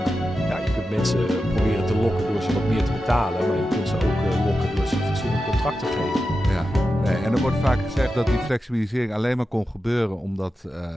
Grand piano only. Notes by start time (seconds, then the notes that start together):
Already playing: F#3 B3 C#4 G#4 A4
0.96 F#3 B3 C#4 A4
1.57 F#3 A3 E4 G#4
3.39 F#3 A3 E4 F#4
4.00 G3 D4 E4 F#4
4.08 G4
5.83 D4 E4 F#4 A4
6.74 G3 D4 G4